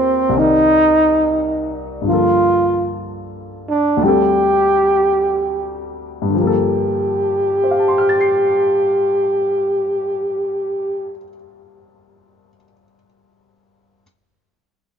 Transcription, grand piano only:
Already playing: D#2 A#2 F3 C4 G4 A#4 C5
0.29 C2 C3
0.35 D#3 D5
0.41 A#4
2.02 G2 D3
2.07 F3 A#3
2.13 A4
3.97 D2 D3
4.02 G3 C4
4.08 A4
6.22 G2
6.29 D3
6.35 F3
6.41 A#3
6.47 A4
7.64 C5
7.71 F5
7.79 A5
7.88 C6
7.98 F6
8.09 A6
8.21 C7

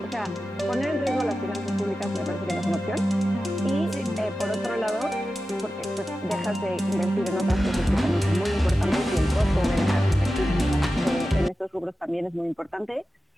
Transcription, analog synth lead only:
0.25 F3
0.60 G3
0.84 F4
1.07 D4
1.31 A#3
1.44 A#3
1.68 G3
2.03 G3
2.26 D4
2.50 F3
2.63 G3
2.97 G3
3.10 G3
3.34 A#3
3.45 F4
3.59 G3
3.69 G3
4.06 F3
4.41 G3
4.64 F4
4.88 D4
5.12 A#3
5.25 A#3
5.49 G3
5.84 G3
6.07 D4
6.31 F3
6.45 G3
6.79 G3
6.92 G3
7.17 A#3
7.27 F4
7.40 G3
7.51 G3
7.88 G3
7.98 C4
8.11 G3
8.22 G3
8.83 G3
8.93 C4
9.07 G3
9.17 G3
9.41 G3
9.54 F3
9.88 D4
10.25 C4
10.49 F3
10.60 D4
10.97 F3
11.07 C4
11.31 G3

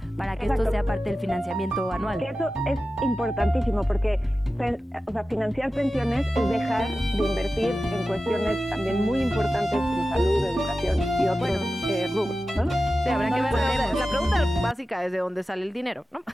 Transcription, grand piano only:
0.44 A4
0.66 A#4
0.87 C#5
1.08 D5
1.29 F5
1.50 A#5
1.71 D6
1.92 C#6
2.09 D#5
2.14 E5
2.35 G5
2.56 A#5
2.77 A5
2.98 A#5
3.19 G5
3.40 F5
6.36 C4 C5 C6
6.78 A#3 A#4 A#5
7.20 D4 D5 D6
7.62 F3 F4 F5
7.83 F3 F4 F5
8.26 A#3 A#4 A#5
8.46 E4 E5 E6
8.88 G3 G4 G5
9.31 F4 F5 F6
9.73 C4 C5 C6
10.15 A#3 A#4 A#5
10.56 D4 D5 D6
10.97 F3 F4 F5
11.19 F3 F4 F5
11.61 A#3 A#4 A#5
11.82 E4 E5 E6
12.25 G3 G4 G5
12.67 F4 F5 F6
13.08 C4 C5 C6
13.51 A#3 A#4 A#5
13.93 D4 D5 D6
14.35 F3 F4 F5
14.55 F3 F4 F5

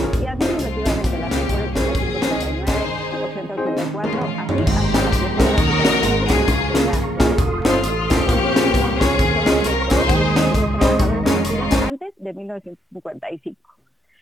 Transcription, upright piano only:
0.03 C#4 F4 G#4 A#4
0.40 D#4 F4 A4 C5
0.48 D#4 F4 A4 D#5
0.85 D#4 F4 A4 D#5
1.04 A#2
1.31 C#4 G#4 A#4 C5
1.75 C#4 G#4 A#4 C5
1.85 C#4 G#4 A#4 C#5
2.22 C#4 G#4 A#4 C5
2.31 C#4 G#4 A#4 D#5
2.67 C#4 G#4 A#4 D#5
2.85 D#3
3.12 C4 D#4 G#4 C5
3.57 C4 D#4 G#4 C5
3.66 C4 D#4 G#4 D#5
3.76 D#3
4.03 C#4 D#4 G#4 A#4
4.13 C#4 D#4 G#4 C#5
4.49 C#4 D#4 G#4 C#5
4.67 G#2
4.94 C4 D#4 G4 G#4 A#4
5.39 C4 D#4 G4 G#4 A#4
5.57 D#3
5.84 A#3 C#4 D#4 F#4 A#4
6.03 G#2
6.30 A#3 C4 D#4 F#4 G#4
6.47 C#3
6.74 A#3 C#4 F4 G#4 A#4
7.19 A#3 C#4 F4 G#4 A#4
7.65 C4 D#4 F4 A4 C5
8.09 C4 D#4 F4 A4 C5
8.28 A#2
8.55 C#4 F4 G#4 A#4 C5
9.01 C#4 F4 G#4 A#4 C#5
9.46 C#4 F4 G#4 A#4 D#5
9.90 C#4 F4 G#4 A#4 C5
10.09 D#3
10.36 C4 D#4 G#4 C5 D#5
10.80 C4 D#4 G#4 C5 D#5
10.98 D#3
11.25 C#4 D#4 G#4 A#4 C#5
11.71 C#4 D#4 G#4 A#4 C5

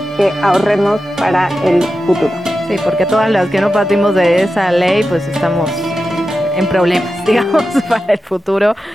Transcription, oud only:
Already playing: D4
1.18 C#4
1.50 D4
1.57 C#4
1.66 D4
1.83 E4
2.15 F4
2.46 E4
2.78 D4
3.12 C#4
3.57 D4
3.89 D4
4.24 E4
4.88 C#4
5.36 D4
5.68 E4
5.77 E4
5.84 E4
5.90 E4
5.97 E4
6.04 E4
6.10 E4
6.17 E4
6.28 D4
6.61 E4
6.95 F4
7.26 G4
7.59 F4

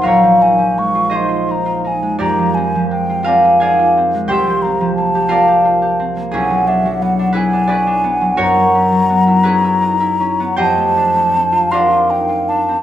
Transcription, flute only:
0.08 A#5
0.42 G#5
0.79 C#6
1.16 C6
1.51 A#5
1.87 G#5
2.21 A#5
2.55 G#5
2.91 G5
3.26 G#5
4.29 C6
4.62 A#5
4.95 A5
6.33 G#5
6.67 E5
7.02 F#5
7.37 G#5
8.41 A#5
10.61 A5
11.71 C6
12.10 G5
12.49 A5

